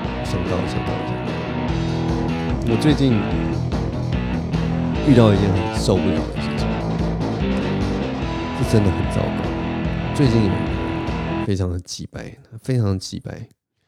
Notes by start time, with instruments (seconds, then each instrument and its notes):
0.03 fingered electric bass B1, overdriven electric guitar B2 F#3 B3 D#4 F#4, kick, snare, tambourine, crash
0.15 tambourine
0.23 fingered electric bass B1, overdriven electric guitar B3 D#4 F#4, kick, tambourine
0.43 fingered electric bass F#2, overdriven electric guitar F#3 B3 D#4 F#4, snare, tambourine, crash
0.58 tambourine
0.63 fingered electric bass B1, overdriven electric guitar B3 D#4 F#4, kick
0.68 tambourine
0.76 kick, tambourine
0.86 fingered electric bass A1, kick, snare, tambourine, crash
0.97 tambourine
1.07 fingered electric bass B1
1.18 tambourine
1.25 fingered electric bass E2, overdriven electric guitar B2 F#3 B3 D#4 F#4, snare, tambourine, crash
1.37 tambourine
1.46 fingered electric bass D#2, overdriven electric guitar B3 D#4 F#4, tambourine
1.58 tambourine
1.67 fingered electric bass E1, overdriven electric guitar E2 B2 E3, kick, crash
1.79 tambourine
1.88 tambourine
2.08 kick, snare, open hi-hat, tambourine
2.28 fingered electric bass E2, overdriven electric guitar E3 B3 E4, tambourine
2.39 tambourine
2.48 fingered electric bass E1, overdriven electric guitar E2 B2, kick, open hi-hat
2.68 fingered electric bass A#1, overdriven electric guitar A#2 F3 A#3, tambourine
2.89 muted overdriven electric guitar stroke, muted fingered electric bass stroke, kick, snare, open hi-hat, tambourine
3.09 fingered electric bass A1, overdriven electric guitar A2 E3 A3
3.23 tambourine
3.29 fingered electric bass E1, overdriven electric guitar E2 B2 E3, kick, open hi-hat
3.43 tambourine
3.51 fingered electric bass E1, overdriven electric guitar E2 B2, tambourine
3.71 fingered electric bass E1, overdriven electric guitar E2 B2, kick, snare, open hi-hat, tambourine
3.93 fingered electric bass E1, overdriven electric guitar E2 B2, tambourine
4.03 tambourine
4.12 fingered electric bass B1, overdriven electric guitar B2 F#3 B3, kick, open hi-hat, tambourine
4.32 fingered electric bass E1, overdriven electric guitar E2 B2, tambourine
4.52 fingered electric bass E1, overdriven electric guitar E2 B2 E3, kick, snare, open hi-hat, tambourine
4.86 tambourine
4.93 fingered electric bass A1, overdriven electric guitar A2 E3 A3, kick, crash
5.06 tambourine
5.16 tambourine
5.36 kick, snare, open hi-hat, tambourine
5.54 fingered electric bass A2, overdriven electric guitar A3 E4 A4, tambourine
5.66 tambourine
5.76 fingered electric bass A1, overdriven electric guitar A2 E3, kick, open hi-hat, tambourine
5.96 fingered electric bass D#2, overdriven electric guitar D#3 A#3 D#4, tambourine
6.17 muted overdriven electric guitar stroke, muted fingered electric bass stroke, kick, snare, open hi-hat, tambourine
6.36 fingered electric bass D2, overdriven electric guitar D3 A3 D4
6.49 tambourine
6.58 fingered electric bass A1, overdriven electric guitar A2 E3 A3, kick, snare, tambourine
6.69 snare
6.78 fingered electric bass A1, overdriven electric guitar A2 E3, tambourine
6.89 snare, tambourine
6.99 fingered electric bass A1, overdriven electric guitar A2 E3, kick, snare, tambourine
7.10 tambourine
7.18 fingered electric bass A1, overdriven electric guitar A2 E3, snare, tambourine
7.30 snare, tambourine
7.40 fingered electric bass C2, overdriven electric guitar C3 G3 C4, kick, tambourine
7.50 snare, tambourine
7.57 fingered electric bass G1, overdriven electric guitar G2 D3, snare, tambourine
7.62 overdriven electric guitar G3
7.72 tambourine
7.81 kick, snare, tambourine
7.91 snare
7.99 fingered electric bass C2, overdriven electric guitar C3 G3 C4, snare
8.04 tambourine
8.12 snare, tambourine
8.19 fingered electric bass E1, overdriven electric guitar E2 B2 E3 G#3 B3 E4, kick, crash
8.40 fingered electric bass E1, overdriven electric guitar G#3 B3 E4
8.44 overdriven electric guitar E3
8.61 fingered electric bass E1, overdriven electric guitar E3 G#3 B3 E4, kick, snare, open hi-hat, tambourine
8.80 fingered electric bass E1, overdriven electric guitar E3 G#3 B3 E4
8.99 fingered electric bass E1, overdriven electric guitar E2 B2 E3 G#3 B3 E4
9.04 kick, open hi-hat
9.22 fingered electric bass E1
9.41 fingered electric bass E1, overdriven electric guitar E3 G#3 B3 E4, kick, snare, open hi-hat, tambourine
9.62 overdriven electric guitar E3 G#3 B3 E4
9.82 fingered electric bass E1, overdriven electric guitar E2 B2 E3 G#3 B3 E4, kick, open hi-hat
10.03 fingered electric bass E1, overdriven electric guitar E3 G#3 B3 E4
10.24 fingered electric bass E1, overdriven electric guitar E3 G#3 B3 E4, kick, snare, open hi-hat, tambourine
10.45 fingered electric bass E1, overdriven electric guitar E3 G#3 B3 E4
10.65 fingered electric bass E1, overdriven electric guitar E2 B2 E3 G#3 B3 E4, kick, open hi-hat
10.87 fingered electric bass E1
11.06 fingered electric bass E1, overdriven electric guitar E3 G#3 B3 E4, kick, snare, open hi-hat, tambourine
11.27 overdriven electric guitar E3 G#3 B3 E4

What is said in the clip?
想到，想到，想到。我最近遇到一件很受不了的事情，这真的很糟糕。最近有一个人非常的机掰，非常的机掰。